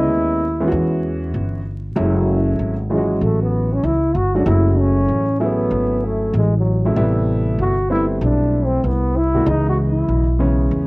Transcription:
Already playing: G#3 E4
0.00 B3 C#4 D#5
0.09 D#2
0.60 E3 G#3 B3 C#4 F4
0.68 E2 F#4
1.34 G1
1.96 F#1 F#3 G#3 A3 C#4 E4
2.59 G#1
2.90 E3 F#3 G#3 C#4 F4
2.97 F#4
3.21 A1 A3
3.42 B3
3.73 C#4
3.83 C#2 E4
4.15 G1 F#4
4.34 F#3 G#3 A3 C#4 D4 F#4
4.46 F#1 F#3 G#3 A3 C#4 E4 F#4
4.78 C#4
5.08 A1
5.40 F#3 A3 B3 C#4 E4 G#4
5.71 G#1
6.04 A3
6.33 A1 G#3
6.57 F#3
6.85 F#3 G#3 A3 C#4 E4
6.96 A1 C3 G3 A3 B3 E4
7.59 G1 F#4
7.90 G3 A3 B3 C4 E4
8.21 B1 D4
8.65 C4
8.84 C2 B3
9.17 E4
9.35 C3 G3 A3 B3 F#4
9.46 C#2 C#3 E3 G#3 B3 D#4 D#5
9.69 F#4
9.90 E4
10.09 B1
10.39 C#3 E3 G#3 B3 C#4
10.71 E2

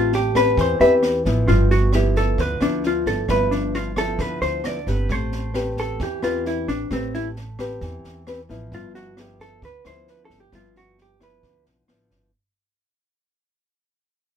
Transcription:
Already playing: A1 A3 C4 F4 G4 B4
0.12 G4, snare
0.35 C4 G4 B4, kick, cross-stick, snare
0.57 E2 E3 C5, kick, snare
0.80 E2 C4 G4 B4 E5, snare
1.03 cross-stick, snare
1.25 A1 F3 B3 E4, kick, snare
1.48 G1 G2 F4, kick, snare
1.71 F#4, snare
1.93 F3 B3 E4 G4, cross-stick, snare
2.16 A4, kick, snare
2.38 D2 D3 B4, kick, snare
2.61 D2 F3 B3 D4 E4, cross-stick, snare
2.83 F4, snare
3.06 G1 A4, kick, snare
3.29 G1 G2 F3 B3 E4 B4, kick, cross-stick, snare
3.51 D4, snare
3.74 F4, snare
3.96 F3 B3 E4 A4, kick, cross-stick, snare
4.19 D2 D3 B4, kick, snare
4.41 D2 C5, snare
4.64 F3 B3 E4 D5, cross-stick, snare
4.87 G1 C4 G4 B4, kick, snare
5.09 A1 A3 C5, kick, snare
5.32 snare
5.54 C4 G4 B4, cross-stick, snare
5.77 A4, kick, snare
5.99 E2 E3 G4, kick, snare
6.22 E2 C4 F4 G4 B4, cross-stick, snare
6.45 E4, snare
6.68 A1 D4, kick, snare
6.91 A1 A3 C4 G4 B4, kick, cross-stick, snare
7.14 E4, snare
7.36 snare
7.59 C4 G4 B4, kick, cross-stick, snare
7.81 E2 E3, kick, snare
8.04 E2, snare
8.27 C4 G4 B4, cross-stick, snare
8.49 A1 F3 B3 E4, kick, snare
8.72 G1 G2 F4, kick, snare
8.95 F#4, snare
9.17 F3 B3 E4 G4, cross-stick, snare
9.40 A4, kick, snare
9.62 D2 D3 B4, kick, snare
9.85 D2 F3 B3 E4 C5, cross-stick, snare
10.07 B4, snare
10.25 A4
10.30 G1, kick, snare
10.40 G4
10.52 G1 G2 F3 B3 E4 F4, kick, cross-stick, snare
10.75 F#4, snare
10.98 G4, snare
11.20 F3 B3 E4 B4, kick, cross-stick, snare
11.43 D2 D3, kick, snare
11.66 B1, snare
11.88 A1 F3 B3 E4, cross-stick, snare
12.11 G1, kick, snare

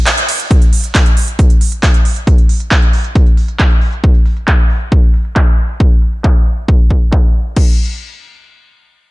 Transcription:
0.06 clap, closed hi-hat
0.18 closed hi-hat
0.29 open hi-hat, ride
0.40 closed hi-hat
0.51 kick, closed hi-hat
0.62 closed hi-hat
0.73 open hi-hat
0.84 closed hi-hat
0.95 kick, clap, closed hi-hat
1.06 closed hi-hat
1.17 open hi-hat
1.28 closed hi-hat
1.39 kick, closed hi-hat
1.50 closed hi-hat
1.61 open hi-hat
1.72 closed hi-hat
1.83 kick, clap, closed hi-hat
1.94 closed hi-hat
2.05 open hi-hat
2.16 closed hi-hat
2.27 kick, closed hi-hat
2.38 closed hi-hat
2.49 open hi-hat
2.60 closed hi-hat
2.71 kick, clap, closed hi-hat
2.82 closed hi-hat
2.93 open hi-hat
3.04 closed hi-hat
3.15 kick, closed hi-hat
3.26 closed hi-hat
3.37 open hi-hat
3.48 closed hi-hat
3.59 kick, clap, closed hi-hat
3.70 closed hi-hat
3.82 open hi-hat
3.93 closed hi-hat
4.04 kick, closed hi-hat
4.15 closed hi-hat
4.26 open hi-hat
4.37 closed hi-hat
4.48 kick, clap
4.59 closed hi-hat
4.70 open hi-hat
4.81 closed hi-hat
4.92 kick
5.03 closed hi-hat
5.14 open hi-hat
5.25 closed hi-hat
5.36 kick, clap
5.58 open hi-hat
5.69 closed hi-hat
5.80 kick
5.91 closed hi-hat
6.02 open hi-hat
6.13 closed hi-hat
6.24 kick, clap
6.46 open hi-hat
6.57 closed hi-hat
6.68 kick
6.90 kick
7.02 closed hi-hat
7.12 kick, clap
7.34 open hi-hat
7.45 closed hi-hat
7.56 kick, crash

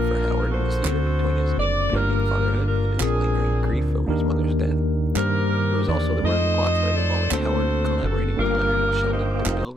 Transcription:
Already playing: A#1 A#2 A#3 D4 F4 A#4 A5
0.51 F#4 A4 C5
0.83 D2 D3 C4 D4 F#4 A4 C5, clap
1.57 F#1 D5
1.91 G1 G2 A#3 D4 F4 G4 A#4
1.95 A#4
2.66 A#4
2.98 A#1 A#2 C4 C#4 D4 F4 G#4 A#4, clap
3.06 D4
3.73 D2
4.06 D#2 D#3 A#3 D4 D#4 G4 A#4
5.14 G2 D#3 A#3 D4 G4 A#4 C5, clap
5.88 E2 D5
6.22 F2 A3 C4 D#4 F4 A4 C5 D#5
6.26 A4
6.97 D5
7.30 D2 D3 A#3 C4 D4 F#4 A4 C5, clap
8.03 F#1 A4
8.37 G1 G2 A#3 D4 F4 G4 A#4 F5 G5 D6
8.41 A#4
9.12 D#4 G4 C5
9.45 F1 C4 D#4 F4 G4 A#4, clap

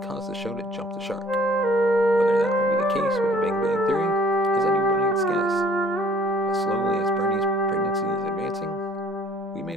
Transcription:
Already playing: G3
1.26 C5
1.63 A#4
2.46 C5
2.80 D5
3.00 C5
3.17 A#4
3.34 A4
3.46 G4 A4
3.61 A#4
3.76 A4
3.94 G4
5.12 F#4
5.31 F4
5.99 G4

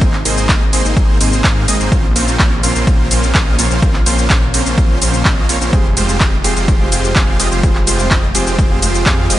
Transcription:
Already playing: C3 D#3 G#3 D#4
0.01 G#1 A#3 C4 D#4 G#4 C5, kick, ride, shaker
0.13 clap
0.25 G#1 A#3 C4 D#4 G#4 C5, open hi-hat, ride, shaker
0.38 shaker
0.49 G#1 A#3 C4 D#4 G#4 D#5, kick, clap, ride, shaker
0.73 G#1 A#3 C4 D#4 G#4 C5, open hi-hat, ride, shaker
0.85 G#1 A#3 C4 D#4 G#4 C5, shaker
0.97 G#1 A#3 C4 D#4 G#4 C5, kick, ride, shaker
1.21 G#1 A#3 C4 D#4 G#4 C5, open hi-hat, ride, shaker
1.33 shaker
1.44 G#2 A#3 C4 D#4 G#4 F5, kick, clap, ride, shaker
1.68 G#1 A#3 C4 D#4 G#4 D#5, open hi-hat, ride, shaker
1.80 G#1 A#3 C4 D#4 G#4 C5, shaker
1.92 A#1 C#3 F3 A#3 C4 C#4 F4 C5, kick, ride, shaker
2.15 A#1 A#3 C4 C#4 F4 C5, open hi-hat, ride, shaker
2.28 shaker
2.39 A#1 A#3 C4 C#4 F4 C#5, kick, clap, ride, shaker
2.63 A#1 A#3 C4 C#4 F4 C5, open hi-hat, ride, shaker
2.75 A#1 A#3 C4 C#4 F4 C5, shaker
2.87 A#1 A#3 C4 C#4 F4 C5, kick, ride, shaker
3.11 A#1 A#3 C4 C#4 F4 C5, open hi-hat, ride, shaker
3.23 shaker
3.35 A#1 A#3 C4 C#4 F4 D#5, kick, clap, ride, shaker
3.59 A#1 A#3 C4 C#4 F4 C#5, open hi-hat, ride, shaker
3.71 A#1 A#3 C4 C#4 F4 C5, shaker
3.82 A#1 A#3 C4 C#4 F4 C5, kick, ride, shaker
3.94 clap
4.06 A#1 A#3 C4 C#4 F4 C5, open hi-hat, ride, shaker
4.18 shaker
4.30 A#1 A#3 C4 C#4 F4 C#5, kick, clap, ride, shaker
4.54 A#1 A#3 C4 C#4 F4 C5, open hi-hat, ride, shaker
4.66 A#1 A#3 C4 C#4 F4 C5, shaker
4.78 A#1 A#3 C4 C#4 F4 C5, kick, ride, shaker
5.02 A#1 A#3 C4 C#4 F4 C5, open hi-hat, ride, shaker
5.14 shaker
5.25 A#1 A#3 C4 C#4 F4 D#5, kick, clap, ride, shaker
5.49 A#1 A#3 C4 C#4 F4 C#5, open hi-hat, ride, shaker
5.61 A#1 A#3 C4 C#4 F4 C5, shaker
5.72 F1 C3 G3 G#3 C4 F4 G4 G#4 C5, kick, ride, shaker
5.97 F1 G#3 C4 F4 G4 C5, open hi-hat, ride, shaker
6.08 G3 C4 F4 G#4, shaker
6.20 F1 G#3 C4 F4 G4 D#5, kick, clap, ride, shaker
6.44 F1 G#3 C4 F4 G4 G#4 C5, open hi-hat, ride, shaker
6.56 F1 G#3 C4 F4 G4 C5, shaker
6.68 F1 G#3 C4 F4 G4 C5, kick, ride, shaker
6.79 C4 F4 G4 G#4
6.92 F1 G#3 C4 F4 G4 C5, open hi-hat, ride, shaker
7.04 shaker
7.15 F1 G#3 C4 F4 G4 G#4 F5, kick, clap, ride, shaker
7.40 F1 G#3 C4 F4 G4 D#5, open hi-hat, ride, shaker
7.51 F1 G#3 C4 F4 G4 C5, shaker
7.63 F1 G3 G#3 C4 F4 G4 G#4 C5, kick, ride, shaker
7.75 clap
7.87 F1 G#3 C4 F4 G4 C5, open hi-hat, ride, shaker
7.98 G3 C4 F4 G#4, shaker
8.11 F1 G#3 C4 F4 G4 D#5, kick, clap, ride, shaker
8.34 F1 G#3 C4 F4 G4 G#4 C5, open hi-hat, ride, shaker
8.47 F1 G#3 C4 F4 G4 C5, shaker
8.59 F1 G#3 C4 F4 G4 C5, kick, ride, shaker
8.70 C4 F4 G4 G#4
8.82 F1 G#3 C4 F4 G4 C5, open hi-hat, ride, shaker
8.95 shaker
9.05 F2 G#3 C4 F4 G4 G#4 F5, kick, clap, ride, shaker
9.30 F1 G#3 C4 F4 G4 D#5, open hi-hat, ride, shaker

